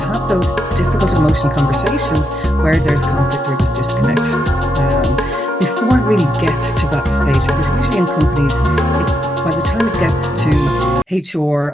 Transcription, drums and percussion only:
0.00 shaker soft
0.14 shaker soft
0.29 shaker soft
0.42 kick loud
0.42 shaker medium
0.57 cross-stick medium
0.57 shaker soft
0.71 shaker soft
1.00 shaker medium
1.15 shaker soft
1.29 kick loud
1.29 shaker soft
1.58 shaker medium
1.73 shaker soft
1.87 cross-stick medium
1.87 shaker soft
2.02 shaker soft
2.15 kick loud
2.15 shaker medium
2.31 shaker soft
2.45 shaker soft
2.73 kick medium
2.73 shaker medium
2.88 cross-stick medium
2.88 shaker soft
3.03 shaker soft
3.32 shaker medium
3.47 shaker soft
3.60 kick loud
3.60 shaker soft
3.75 shaker soft
3.89 shaker medium
4.04 shaker soft
4.17 cross-stick medium
4.17 shaker soft
4.33 shaker soft
4.46 kick medium
4.46 shaker medium
4.62 shaker soft
4.75 shaker soft
4.90 shaker soft
5.04 kick medium
5.04 shaker medium
5.18 cross-stick medium
5.18 shaker soft
5.33 shaker soft
5.61 shaker medium
5.77 shaker soft
5.90 kick loud
5.90 shaker soft
6.19 shaker medium
6.34 shaker soft
6.47 cross-stick medium
6.47 shaker soft
6.63 shaker soft
6.77 kick medium
6.77 shaker medium
6.92 shaker soft
7.06 shaker soft
7.34 kick loud
7.34 shaker medium
7.49 cross-stick medium
7.49 shaker soft
7.63 shaker soft
7.92 shaker medium
8.07 shaker soft
8.21 kick loud
8.21 shaker soft
8.36 shaker soft
8.50 shaker medium
8.65 shaker soft
8.78 cross-stick medium
8.78 shaker soft
8.94 shaker soft
9.07 kick loud
9.07 shaker medium
9.23 shaker soft
9.37 shaker soft
9.51 shaker soft
9.65 kick medium
9.65 shaker medium
9.80 cross-stick medium
9.80 shaker soft
9.94 shaker soft
10.09 kick medium
10.09 shaker soft
10.23 shaker medium
10.38 shaker soft
10.52 kick loud
10.52 crash medium
10.52 shaker soft
10.66 high conga medium
10.66 low conga medium
10.81 shaker medium
10.96 high bongo medium
10.96 shaker soft

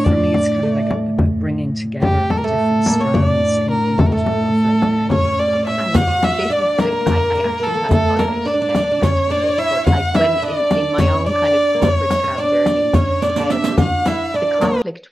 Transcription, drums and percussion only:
0.06 frame drum medium
0.06 darbuka dum medium
0.34 darbuka tek medium
0.34 frame drum medium
0.63 darbuka ka soft
0.91 darbuka tek medium
0.91 frame drum medium
1.18 frame drum medium
1.18 darbuka dum medium
1.47 darbuka ka soft
2.02 frame drum medium
2.02 darbuka dum medium
2.30 darbuka tek medium
2.30 frame drum medium
2.59 darbuka ka soft
2.86 darbuka tek medium
2.86 frame drum medium
3.14 frame drum medium
3.14 darbuka dum medium
3.43 darbuka ka soft
3.99 frame drum medium
3.99 darbuka dum medium
4.26 darbuka tek medium
4.26 frame drum medium
4.82 darbuka tek medium
4.82 frame drum medium
5.10 frame drum medium
5.10 darbuka dum medium
5.40 darbuka tek soft
5.53 darbuka ka medium
5.67 darbuka tek medium
5.81 darbuka ka medium
5.95 riq medium
5.95 darbuka dum medium
5.95 frame drum medium
6.22 riq soft
6.22 darbuka tek medium
6.22 frame drum medium
6.51 riq soft
6.79 riq soft
6.79 darbuka tek medium
6.79 frame drum medium
7.06 riq medium
7.06 frame drum medium
7.06 darbuka dum medium
7.35 riq soft
7.64 riq soft
7.91 riq medium
7.91 darbuka dum medium
7.91 frame drum medium
8.19 riq soft
8.19 darbuka tek medium
8.19 frame drum medium
8.48 riq soft
8.75 riq soft
8.75 darbuka tek medium
8.75 frame drum medium
9.02 riq soft
9.02 frame drum medium
9.02 darbuka dum medium
9.31 riq soft
9.59 riq soft
9.87 riq soft
9.87 frame drum medium
9.87 darbuka dum medium
10.15 riq soft
10.15 darbuka tek medium
10.15 frame drum medium
10.42 riq soft
10.71 riq soft
10.71 darbuka tek medium
10.71 frame drum medium
10.98 riq medium
10.98 darbuka dum medium
10.98 frame drum medium
11.26 riq soft
11.55 riq soft
11.82 riq medium
11.82 darbuka dum medium
11.82 frame drum medium
12.10 riq medium
12.10 darbuka tek medium
12.10 frame drum medium
12.38 riq soft
12.38 darbuka ka soft
12.66 riq soft
12.66 darbuka tek medium
12.66 frame drum medium
12.93 riq medium
12.93 frame drum medium
12.93 darbuka dum medium
13.22 riq medium
13.22 darbuka tek medium
13.36 riq medium
13.36 darbuka ka medium
13.50 riq medium
13.50 darbuka tek medium
13.64 riq medium
13.64 darbuka ka medium
13.78 riq medium
13.78 darbuka dum medium
13.78 frame drum medium
14.05 riq medium
14.05 darbuka tek medium
14.05 frame drum medium
14.34 riq soft
14.61 riq soft
14.61 darbuka tek medium
14.61 frame drum medium

